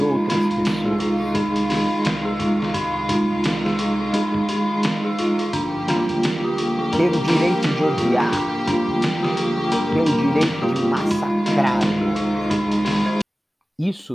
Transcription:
Already playing: sub bass F1, string section D#3 G#3 F4, tine electric piano G#3 D#4 F4, synth bell D#4
0.29 tine electric piano G#3 D#4 F4, synth bell D#4, snare, closed hi-hat
0.50 sub bass C2, closed hi-hat
0.65 snare, closed hi-hat
0.85 synth bell G#4
0.99 synth bell F4, closed hi-hat
1.20 synth bell F4
1.34 tine electric piano G#3 D#4 G#4, synth bell D#4, kick, closed hi-hat
1.56 closed hi-hat
1.70 synth bell D#4, snare, open hi-hat
2.05 sub bass C2, snare, closed hi-hat
2.25 synth bell G#4
2.39 tine electric piano G#3 D#4 F4, synth bell F4, kick, closed hi-hat
2.60 synth bell F4, snare
2.74 synth bell D#4, kick, closed hi-hat
3.08 tine electric piano G#3 D#4 F4, synth bell D#4, kick, closed hi-hat
3.30 sub bass C2
3.44 snare, closed hi-hat
3.65 synth bell G#4, snare
3.79 synth bell F4, closed hi-hat
4.00 synth bell F4
4.13 tine electric piano G#3 D#4 G#4, synth bell D#4, closed hi-hat
4.34 kick
4.49 synth bell D#4, closed hi-hat
4.83 snare, closed hi-hat
5.05 synth bell G#4
5.18 sub bass D#1, tine electric piano G#3 D#4 F4, synth bell F4, closed hi-hat
5.39 sub bass F1, synth bell F4, closed hi-hat
5.53 sub bass G1, string section F3 A#3 G4, synth bell D4, kick, closed hi-hat
5.87 tine electric piano G3 A#3 F4, synth bell D4, snare, closed hi-hat
6.09 sub bass D2, closed hi-hat
6.23 snare, closed hi-hat
6.44 synth bell G4
6.58 synth bell F4, closed hi-hat
6.79 synth bell F4
6.92 tine electric piano G3 A#3 A#4, synth bell D4, kick, closed hi-hat
7.13 closed hi-hat
7.28 synth bell D4, snare, open hi-hat
7.62 sub bass D1, snare, closed hi-hat
7.83 synth bell G4
7.97 tine electric piano G3 A#3 F4, synth bell F4, kick, closed hi-hat
8.18 synth bell F4, snare
8.32 synth bell D4, kick, closed hi-hat
8.67 tine electric piano G3 A#3 F4, synth bell D4, kick, closed hi-hat
8.88 sub bass D2
9.02 snare, closed hi-hat
9.23 synth bell G4, snare
9.37 synth bell F4, closed hi-hat
9.58 synth bell F4
9.71 sub bass G1, tine electric piano G3 A#3 A#4, synth bell D4, closed hi-hat
9.92 kick
10.06 synth bell D4, closed hi-hat
10.41 snare, closed hi-hat
10.62 tine electric piano G3 A#3 F4, synth bell G4
10.76 synth bell F4, closed hi-hat
10.97 tine electric piano G#3 D#4 F4, synth bell F4, closed hi-hat
11.10 sub bass F1, string section D#3 G#3 F4, synth bell D#4, kick, closed hi-hat
11.46 tine electric piano G#3 D#4 F4, synth bell D#4, snare, closed hi-hat
11.66 sub bass C2, synth bell C5, closed hi-hat
11.81 snare, closed hi-hat
12.01 synth bell G#4
12.15 synth bell F4, closed hi-hat
12.36 synth bell F4
12.50 tine electric piano G#3 D#4 G#4, synth bell D#4, kick, closed hi-hat
12.72 closed hi-hat
12.85 synth bell D#4, snare, open hi-hat
13.06 synth bell C5

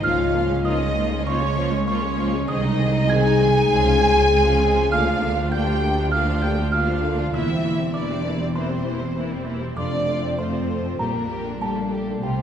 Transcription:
Already playing: harp G#4
0.03 double bass section C#2, cello section C#2, harp C#3, viola section F3 A#3, french horn section F4, violin section F4 F5, music box F6
0.18 viola section G#3, violin section C#4
0.23 harp G#3
0.33 viola section F3 A#3, violin section F4
0.44 harp A#3
0.48 viola section G#3, violin section C#4
0.64 viola section F3 A#3, harp C#4, french horn section D#4, violin section F4 D#5, music box D#6
0.80 viola section G#3, violin section C#4
0.85 harp G#4
0.95 viola section F3 A#3, violin section F4
1.05 harp C#4
1.11 viola section G#3, violin section C#4
1.19 violin section D#5
1.25 harp C#3, viola section F3 A#3, french horn section C#4, violin section F4 C#5, music box C#6
1.41 viola section G#3, violin section C#4
1.46 harp G#3
1.57 viola section F3 A#3, violin section F4
1.66 harp A#3
1.73 viola section G#3, violin section C#4
1.86 viola section F3 A#3, harp C#4, french horn section C#4, violin section F4 C#5, music box C#6
2.03 viola section G#3, violin section C#4, harp G#4
2.18 viola section F3 A#3, violin section F4
2.27 harp C#4
2.34 viola section G#3, violin section C#4
2.47 double bass section C2, cello section C2, harp C3, viola section D#3 C4, french horn section D#4, violin section G#4 D#5, music box D#6
2.64 viola section G#3 D#4, harp G#3, violin section D#4
2.79 viola section D#3 C4, violin section G#4
2.88 harp C4
2.94 viola section G#3 D#4, violin section D#4
3.08 viola section D#3 C4, harp D#4, french horn section G#4, violin section G#4 G#5, music box G#6
3.24 viola section G#3 D#4, violin section D#4
3.29 harp G#4
3.40 viola section D#3 C4, violin section G#4
3.49 harp D#4
3.55 viola section G#3 D#4, violin section D#4
3.69 double bass section C#2, cello section C#2, harp C#3, viola section G#3 C4, violin section G#4
3.85 viola section F3 C#4, violin section F4
3.89 harp G#3
4.00 viola section G#3 C4, violin section G#4
4.10 harp C4
4.16 viola section F3 C#4, violin section F4
4.30 viola section G#3 C4, harp F4, violin section G#4
4.45 viola section F3 C#4, violin section F4
4.61 viola section G#3 C4, violin section G#4
4.70 harp F4
4.76 viola section F3 C#4, violin section F4
4.90 cello section D2, double bass section D2, harp D3, viola section D3 A#3, violin section D4 F5, french horn section F4, music box F6
5.06 viola section F3 D4, violin section F4
5.21 viola section D3 A#3, violin section D4
5.31 harp A#3
5.37 viola section F3 D4, violin section F4
5.51 viola section D3 A#3, violin section D4 G5, harp F4, french horn section G4, music box G6
5.67 viola section F3 D4, violin section F4
5.71 harp A#4
5.82 viola section D3 A#3, violin section D4
5.91 harp F4
5.97 viola section F3 D4, violin section F4
6.11 harp D3, viola section D3 A#3, violin section D4 F5, french horn section F4, music box F6
6.28 viola section F3 D4, violin section F4
6.32 harp D4
6.42 viola section D3 A#3, violin section D4 G5, french horn section G4, music box G6
6.52 harp A#3
6.58 viola section F3 D4, violin section F4
6.72 viola section D3 A#3, violin section D4 F5, harp F4, french horn section F4, music box F6
6.88 viola section F3 D4, violin section F4
6.92 harp A#4
7.03 viola section D3 A#3, violin section D4
7.12 harp F4
7.18 viola section F3 D4, violin section F4
7.33 double bass section E1, cello section E2, harp E3, viola section E3 A#3, violin section E4 E5, french horn section E4, music box E6
7.49 viola section G3 C4, violin section C4
7.53 harp E4
7.64 viola section E3 A#3, violin section E4
7.74 harp A#3
7.79 viola section G3 C4, violin section C4
7.94 viola section E3 A#3, french horn section D4, violin section E4 D5, harp G4, music box D6
8.09 viola section G3 C4, violin section C4
8.14 harp C5
8.24 viola section E3 A#3, violin section E4
8.35 harp G4
8.39 viola section G3 C4, violin section C4
8.55 harp E3, viola section E3 A#3, french horn section C4, violin section E4 C5, music box C6
8.70 viola section G3 C4, violin section C4
8.75 harp E4
8.86 viola section E3 A#3, violin section E4
8.95 harp A#3
9.01 viola section G3 C4, violin section C4
9.15 viola section E3 A#3, violin section E4, harp G4
9.31 viola section G3 C4, violin section C4
9.36 harp C5
9.46 viola section E3 A#3, violin section E4
9.56 harp G4
9.61 viola section G3 C4, violin section C4
9.76 double bass section F1, cello section F2, harp F3, viola section A3, french horn section D4, violin section F4 D5, music box D6
9.92 viola section F3 C4, violin section C4
9.97 harp A3
10.07 viola section A3, violin section F4
10.17 harp F4
10.23 viola section F3 C4, violin section C4
10.38 viola section A3, french horn section C4, violin section F4 C5, harp C5, music box C6
10.53 viola section F3 C4, violin section C4
10.58 harp A4
10.68 viola section A3, violin section F4
10.79 harp C5
10.84 viola section F3 C4, violin section C4
10.98 double bass section A#1, cello section A#2, harp A#2, viola section G3, french horn section A#3, violin section G4 A#4, music box A#5
11.06 violin section C5
11.13 viola section D3 A#3, violin section D4 A#4
11.19 harp A#3
11.29 viola section G3, violin section G4
11.39 harp G3
11.45 viola section D3 A#3, violin section D4
11.60 viola section G3, french horn section A3, harp D4, violin section G4 A4, music box A5
11.76 viola section D3 A#3, violin section D4
11.81 harp D5
11.91 viola section G3, violin section G4
12.02 harp D4
12.07 viola section D3 A#3, violin section D4
12.22 double bass section C2, harp C3, cello section C3, french horn section G3, viola section G3, violin section F4 G4, music box G5
12.38 viola section F3, violin section C4

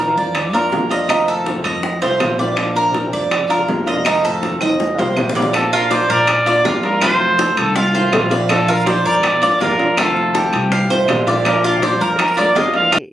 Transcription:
Already playing: upright bass A#1, nylon-string guitar F3 A#3 D4 F4, cuban tres A#4
0.17 upright bass F2, cuban tres D5
0.35 muted nylon-string guitar stroke, high bongo, high timbale, claves
0.53 nylon-string guitar A#3 D4 F4, cuban tres A#4, high bongo, high timbale
0.71 upright bass F2, nylon-string guitar F3 A#3 D4 F4, high bongo, low bongo, low timbale
0.89 nylon-string guitar A#3 D4 F4, cuban tres D#5, high bongo, high timbale
1.08 nylon-string guitar C3 D#3 A3 C4 F4, cuban tres D#4, high bongo, high timbale, claves
1.28 cuban tres A4, high bongo
1.46 high bongo, high timbale, low timbale
1.64 upright bass F2, cuban tres D#5, high timbale, claves
1.83 muted nylon-string guitar stroke, high bongo
2.02 upright bass C2, nylon-string guitar D#3 A3 C4 F4, cuban tres C5, high bongo, high timbale
2.20 upright bass A#1, nylon-string guitar D#3 A3 C4 F4, high bongo, low bongo, high timbale, low timbale, claves
2.38 nylon-string guitar D#3 A3 C4 F4, cuban tres D5, high bongo
2.57 nylon-string guitar F3 A#3 D4 F4, high bongo, high timbale, claves
2.76 cuban tres A#4, high bongo
2.94 high bongo, high timbale, low timbale
3.13 upright bass F2, cuban tres D5
3.31 muted nylon-string guitar stroke, high bongo, high timbale, claves
3.49 nylon-string guitar A#3 D4 F4, cuban tres A#4, high bongo, high timbale
3.68 upright bass F2, nylon-string guitar F3 A#3 D4 F4, high bongo, low bongo, low timbale
3.86 nylon-string guitar A#3 D4 F4, cuban tres D#5, high bongo, high timbale
4.05 nylon-string guitar C3 D#3 A3 C4 F4, cuban tres D#4, high bongo, high timbale, claves
4.24 cuban tres A4, high bongo
4.43 high bongo, high timbale, low timbale
4.61 upright bass F2, cuban tres D#5, high timbale, claves
4.80 muted nylon-string guitar stroke, high bongo
4.98 upright bass C2, nylon-string guitar D#3 A3 C4 F4, cuban tres C5, low timbale
5.17 upright bass A#1, nylon-string guitar D#3 A3 C4 F4, low bongo, low timbale, claves
5.29 low bongo
5.35 nylon-string guitar D#3 A3 C4 F4, cuban tres D5, low timbale
5.42 low bongo
5.53 nylon-string guitar F3 A#3 D4 F4, trumpet A4, high bongo, high timbale, claves
5.72 cuban tres F4, trumpet A#4, high bongo
5.91 trumpet C5, cuban tres D5, high bongo, high timbale, low timbale
6.09 upright bass A#2, cuban tres A#4, trumpet D5
6.27 muted nylon-string guitar stroke, high bongo, high timbale, claves
6.46 nylon-string guitar A#3 D4 F4, cuban tres D5, high bongo, high timbale
6.65 upright bass F2, nylon-string guitar F3 A#3 D4 F4, cuban tres F4, high bongo, low bongo, low timbale
6.83 nylon-string guitar A#3 D4 F4, trumpet A#4, high bongo, high timbale
7.01 nylon-string guitar C3 D#3 A3 C4 F4, cuban tres F4, trumpet C5, high bongo, high timbale, claves
7.20 high bongo
7.39 cuban tres A4, high bongo, high timbale, low timbale
7.57 upright bass C2, trumpet A4, high timbale, claves
7.75 trumpet F4, cuban tres F5, muted nylon-string guitar stroke, high bongo
7.93 nylon-string guitar D#3 A3 C4 F4, cuban tres C5, high bongo
8.12 upright bass A#1, nylon-string guitar D#3 C4 F4, high bongo, low bongo, high timbale, low timbale, claves
8.30 nylon-string guitar D#3 A3 C4 F4, cuban tres D5, high bongo, high timbale
8.48 nylon-string guitar F3 A#3 D4 F4, trumpet A4, high bongo, high timbale, claves
8.68 cuban tres F4, trumpet A#4, high bongo
8.86 trumpet C5, cuban tres D5, high bongo, high timbale, low timbale
9.05 upright bass F2, cuban tres A#4, trumpet D5
9.23 muted nylon-string guitar stroke, high bongo, high timbale, claves
9.41 nylon-string guitar A#3 D4 F4, cuban tres D5, high bongo, high timbale
9.60 upright bass F2, nylon-string guitar F3 A#3 D4 F4, cuban tres F4, trumpet A#4, high bongo, low bongo, low timbale
9.78 nylon-string guitar A#3 D4 F4, high bongo, high timbale
9.97 nylon-string guitar C3 D#3 A3 C4 F4, cuban tres F4, trumpet A4, high bongo, high timbale, claves
10.17 high bongo
10.35 trumpet G4, cuban tres A4, high bongo, high timbale, low timbale
10.53 upright bass C2, high timbale, claves
10.71 cuban tres F5, muted nylon-string guitar stroke, high bongo
10.89 upright bass C2, nylon-string guitar D#3 A3 C4 F4, cuban tres C5, high bongo
11.08 upright bass A#1, nylon-string guitar D#3 A3 C4 F4, high bongo, low bongo, high timbale, low timbale, claves
11.27 nylon-string guitar D#3 A3 C4 F4, cuban tres D5, high bongo, high timbale
11.45 nylon-string guitar F3 A#3 D4 F4, trumpet A#4, high bongo, high timbale, claves
11.64 cuban tres F4, trumpet D5, high bongo
11.82 trumpet C5, cuban tres D5, high bongo, high timbale, low timbale
12.01 upright bass F2, cuban tres A#4, trumpet A#4
12.19 trumpet A#4, muted nylon-string guitar stroke, high bongo, high timbale, claves
12.37 nylon-string guitar A#3 D4 F4, cuban tres D5, trumpet D5, high bongo, high timbale
12.55 upright bass F2, nylon-string guitar F3 A#3 D4 F4, cuban tres F4, trumpet D#5, high bongo, low bongo, low timbale
12.74 nylon-string guitar A#3 D4 F4, trumpet F5, high bongo, high timbale
12.92 nylon-string guitar C3 D#3 A3 C4 F4, cuban tres F4, high bongo, high timbale, claves

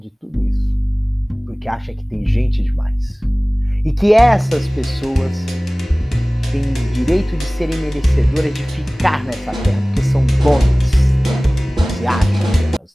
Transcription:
0.34 upright bass G1
1.30 upright bass G1
2.14 upright bass F1
2.26 upright bass G1
3.10 muted upright bass stroke
3.22 upright bass G1
4.06 muted upright bass stroke
4.18 upright bass C2, kick, ride
4.51 hi-hat pedal, ride
4.83 hi-hat pedal, ride
5.03 muted upright bass stroke, ride
5.15 upright bass F2, kick, ride
5.48 hi-hat pedal, ride
5.67 ride
5.79 ride
5.90 upright bass D#2
6.01 upright bass C2
6.11 upright bass A#1, kick, ride
6.43 hi-hat pedal, ride
6.63 ride
6.75 hi-hat pedal, ride
6.95 ride
7.07 upright bass G1, kick, ride
7.40 hi-hat pedal, ride
7.72 hi-hat pedal, ride
7.92 ride
8.04 upright bass C2, kick, ride
8.24 kick
8.36 hi-hat pedal, ride
8.55 ride
8.68 hi-hat pedal
8.87 upright bass G#1, ride
9.00 upright bass G1, kick, ride
9.32 hi-hat pedal, ride
9.52 snare
9.64 upright bass G2, ride
9.96 upright bass C2, kick, ride
10.28 hi-hat pedal, ride
10.40 snare
10.48 snare, ride
10.60 upright bass B1, hi-hat pedal, ride
10.80 ride
10.93 upright bass C2, kick, ride
11.25 snare, hi-hat pedal, ride
11.44 kick, ride
11.57 ride
11.68 upright bass D#2
11.77 upright bass E2, snare
11.89 upright bass F2, kick, ride
12.09 snare
12.21 upright bass G2, kick, hi-hat pedal, ride
12.33 snare
12.41 snare, ride
12.53 upright bass D#2, kick, hi-hat pedal, ride
12.73 snare, ride

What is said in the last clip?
de tudo isso. Porque acha que tem gente demais. E que essas pessoas têm o direito de serem merecedoras de ficar nessa terra, porque são donas dela, se acham donas